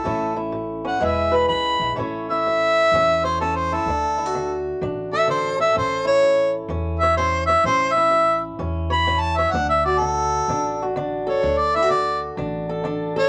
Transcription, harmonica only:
Already playing: A4
0.87 F#5
1.05 E5
1.36 B5
1.49 B5
2.31 E5
3.24 C5
3.41 A4
3.56 C5
3.74 A4
5.13 E5
5.30 C5
5.61 E5
5.78 C5
6.07 C#5
7.00 E5
7.17 C5
7.46 E5
7.66 C5
7.93 E5
8.92 B5
9.21 A5
9.38 E5
9.52 F#5
9.69 E5
9.85 D5
10.00 A4
11.29 C#5
11.58 D5
11.76 E5
11.91 D5
13.19 C#5

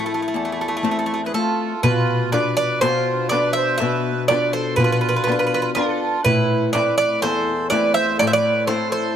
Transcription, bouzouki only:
0.06 A3
0.14 A3
0.22 A3
0.28 A3
0.36 A3
0.45 A3
0.52 A3
0.61 A3
0.68 A3
0.77 A3
0.84 A3
0.91 A3
0.99 A3
1.06 A3
1.14 A3
1.26 B4
1.34 A4
1.83 B4
2.32 D5
2.57 D5
2.81 C5
3.29 D5
3.53 E5
3.78 E5
4.28 D5
4.53 C5
4.76 B4
4.84 B4
4.92 B4
5.01 B4
5.09 B4
5.16 B4
5.24 B4
5.32 B4
5.39 B4
5.47 B4
5.54 B4
5.62 B4
5.75 A4
6.24 B4
6.73 D5
6.98 D5
7.22 C5
7.70 D5
7.94 E5
8.19 D5
8.27 E5
8.33 D5
8.67 C5
8.92 C5

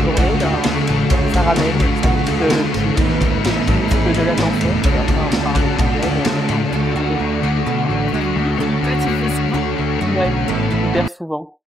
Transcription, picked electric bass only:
0.17 D2
0.42 D2
0.65 D2
0.89 A1
1.10 D2
1.33 D2
1.58 D2
2.03 B2
2.28 D2
2.52 D3
2.75 G#1
2.97 A1
3.20 D2
3.44 A1
3.67 A1
3.91 A1
4.15 A1
4.37 A1
4.63 E1
4.84 D2
5.08 D2
5.34 D2
5.79 B2
6.03 D2
6.25 D3
6.49 A2
6.72 D2
6.95 D2
7.20 D2
7.42 D2
7.66 B2
7.89 A1
8.12 D2
8.35 D2
8.58 D2
8.82 D2
9.07 D2
9.54 D2
9.79 D2
10.01 F#2
10.25 B1
10.48 A1
10.72 A1
10.95 A1

